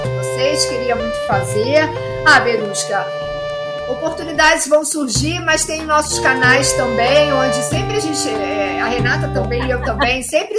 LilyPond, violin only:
\new Staff \with { instrumentName = "Violin" } { \time 4/4 \tempo 4 = 94 c''4. d''8 c''16 c''16 bes'8 c''4 | d''2. r4 | r4. bes'8 c''4 d''4 | g'2.~ g'8 r8 | }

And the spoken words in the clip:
de vocês, queria muito fazer. Ah, Verusca, oportunidades vão surgir, mas tem nossos canais também, onde sempre a gente, é, a Renata também e eu também, sempre